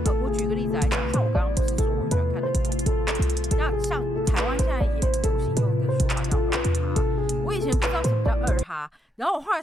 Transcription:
<<
  \new Staff \with { instrumentName = "Grand piano" } { \time 4/4 \key a \minor \tempo 4 = 139 a'8 gis'4 a'8 b'8 c''8 d''8 c''8 | a'8. b'8. c''4 a'8 a'4 | a'8 gis'4 a'8 b'8 c''8 d''8 c''8 | a'8. b'8. c''4 a'8 b'4 |
a'8 gis'4 a'8 b'8 c''8 d''8 c''8 | }
  \new Staff \with { instrumentName = "Ambient pad" } { \time 4/4 \key a \minor << { <a b e'>1 | <f f'>1 | <b e'>1 | <d' f'>1 |
<a b e'>1 | } \\ { c1~ | c1 | c1~ | c1~ |
c1 | } >> }
  \new Staff \with { instrumentName = "808-style bass" } { \clef bass \time 4/4 \key a \minor a,,4.~ a,,16 a,,8 c,16 a,8 a,,8 a,,8 | a,,8 e16 e,8 r8 a,,8. a,,8. c,8. | a,,4.~ a,,16 a,,8. a,,8 a,,8 a,,8 | a,,8 a,16 a,4 a,,8. a,,8 b,,16 e,8. |
a,,4.~ a,,16 a,,8 c,16 a,8 a,,8 a,,8 | }
  \new DrumStaff \with { instrumentName = "Drums" } \drummode { \time 4/4 hh8. hh16 r8. hh16 <hc hh>8 hh8 r8 hh16 hh16 | hh8. hh16 r8. hh16 \tuplet 3/2 { hh16 hh16 hh16 hh16 r16 r16 <hc hh>16 hh16 hh16 hh16 hh16 hh16 } | hh8. hh16 r8. hh16 <hc hh>8 hh8 r8 hh16 hh16 | hh8. hh16 r8. hh16 \tuplet 3/2 { <hc hh>16 hh16 hh16 hh16 r16 r16 } <hc hh>16 hh16 hh8 |
hh8. hh16 r8. hh16 <hc hh>8 hh8 r8 hh16 hh16 | }
>>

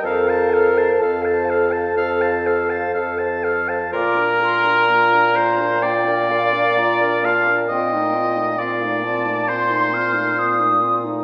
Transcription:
<<
  \new Staff \with { instrumentName = "Flute" } { \time 4/4 \key bes \major \tempo 4 = 64 a''16 f''16 a''16 f''16 a''16 f''16 a''16 f''16 a''16 f''16 a''16 f''16 a''16 f''16 a''16 f''16 | d'''8 c'''8 bes''4 g''8 f''8 bes''8 a''8 | g''4 f''8 a''8 c'''8 f'''8 ees'''8 r8 | }
  \new Staff \with { instrumentName = "Oboe" } { \time 4/4 \key bes \major f''16 a''16 f''16 a''16 f''16 a''16 f''16 a''16 f''16 a''16 f''16 a''16 f''16 a''16 f''16 a''16 | bes'4. c''8 d''4. f''8 | ees''4 d''4 c''4. r8 | }
  \new Staff \with { instrumentName = "Clarinet" } { \time 4/4 \key bes \major a'16 c''16 a'16 c''16 a'16 c''16 a'16 c''16 a'16 c''16 a'16 c''16 a'16 c''16 a'16 c''16 | f'16 bes'16 f'16 bes'16 f'16 bes'16 f'16 bes'16 f'16 bes'16 f'16 bes'16 f'16 bes'16 f'16 bes'16 | f'16 ees'16 f'16 ees'16 f'16 ees'16 f'16 ees'16 f'16 ees'16 f'16 ees'16 f'16 ees'16 f'16 ees'16 | }
  \new Staff \with { instrumentName = "French horn" } { \time 4/4 \key bes \major bes'4 a'2~ a'8 r8 | bes16 d'16 bes16 d'16 bes16 d'16 bes16 d'16 bes16 d'16 bes16 d'16 bes16 d'16 bes16 d'16 | c'16 a16 c'16 a16 c'16 a16 c'16 a16 c'16 a16 c'16 a16 c'16 a16 c'16 a16 | }
  \new Staff \with { instrumentName = "Bassoon" } { \clef bass \time 4/4 \key bes \major f,4 f,4 f,4 f,4 | bes,1 | bes,1 | }
>>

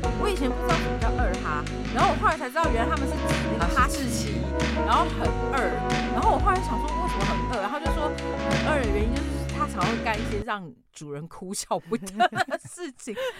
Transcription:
<<
  \new Staff \with { instrumentName = "Flute" } { \time 4/4 \key gis \minor \tempo 4 = 92 r1 | r1 | fis''2 ais''8 b''8 b''8 gis''8 | e''2 r2 | }
  \new Staff \with { instrumentName = "Tine electric piano" } { \time 4/4 \key gis \minor <b fis' ais'>8. <b fis' b'>2.~ <b fis' b'>16 | <dis' e' b'>8. <dis' e' cis''>2 <dis' e' b'>8 <dis' e' ais'>8. | <b fis' ais'>8. <b fis' b'>2.~ <b fis' b'>16 | <cis' e' b'>8. <cis' e' cis''>2.~ <cis' e' cis''>16 | }
  \new Staff \with { instrumentName = "Detuned saw bass" } { \clef bass \time 4/4 \key gis \minor gis,,4. gis,,2 r8 | cis,4. cis,2 gis,,8 | gis,,4. gis,,2 r8 | cis,4. cis,2 gis,,8 | }
  \new DrumStaff \with { instrumentName = "Drums" } \drummode { \time 4/4 <bd cymr>8 cymr8 <cymr sn>8 <bd cymr>16 bd16 cymr8 cymr16 sn16 <cymr sn>8 cymr8 | <bd cymr>8 cymr16 sn16 <cymr sn>8 <bd cymr>16 bd16 cymr8 cymr8 <cymr sn>8 <cymr sn>16 cymr16 | <bd cymr>8 cymr8 <cymr sn>8 <bd cymr>16 bd16 cymr8 cymr16 sn16 <cymr sn>8 cymr8 | <bd cymr>8 cymr16 sn16 <cymr sn>8 <bd cymr>16 bd16 cymr8 cymr8 <cymr sn>8 <cymr sn>16 cymr16 | }
>>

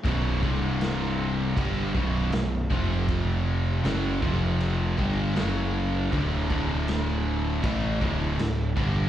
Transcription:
<<
  \new Staff \with { instrumentName = "Distorted electric guitar" } { \clef bass \time 4/4 \key d \major \tempo 4 = 79 <b,, fis, b,>8 <c, g, c>4. <g, d g>8 <b,, fis, b,>8 <b,, fis,>8 <f, c f>8~ | <f, c f>4 <fis, cis fis>8 <f, c f>4 <g, d g>8 <fis, cis fis>4 | <d, a, d>8 <d, a, d>4. <a, e a>8 <d, a, d>8 <d, a,>8 <g, d g>8 | }
  \new Staff \with { instrumentName = "Distorted electric guitar" } { \clef bass \time 4/4 \key d \major <b,, fis, b,>8 <c, g, c>4. <g, d g>8 <b,, fis, b,>8 <b,, fis,>8 <f, c f>8~ | <f, c f>4 <fis, cis fis>8 <f, c f>4 <g, d g>8 <fis, cis fis>4 | <d, a, d>8 <d, a, d>4. <a, e a>8 <d, a, d>8 <d, a,>8 <g, d g>8 | }
  \new Staff \with { instrumentName = "Distorted electric guitar" } { \clef bass \time 4/4 \key d \major <b,, fis, b,>8 <c, g, c>4. <g, d g>8 <b,, fis, b,>8 <b,, fis,>8 <f, c f>8~ | <f, c f>4 <fis, cis fis>8 <f, c f>4 <g, d g>8 <fis, cis fis>4 | <d, a, d>8 <d, a, d>4. <a, e a>8 <d, a, d>8 <d, a,>8 <g, d g>8 | }
  \new Staff \with { instrumentName = "Picked electric bass" } { \clef bass \time 4/4 \key d \major b,,,8 c,,4. g,,8 b,,,8 b,,,8 f,,8~ | f,,4 fis,,8 f,,4 g,,8 fis,,4 | d,,8 d,,4. a,,8 d,,8 d,,8 g,,8 | }
  \new DrumStaff \with { instrumentName = "Drums" } \drummode { \time 4/4 <cymc bd>8 bd8 <cymc sn>4 <cymc bd>8 bd8 <cymc sn>8 bd8 | <cymc bd>4 <cymc sn>8 bd8 cymc8 bd8 <cymc sn>4 | <cymc bd>8 bd8 <cymc sn>4 <cymc bd>8 bd8 <cymc sn>8 bd8 | }
>>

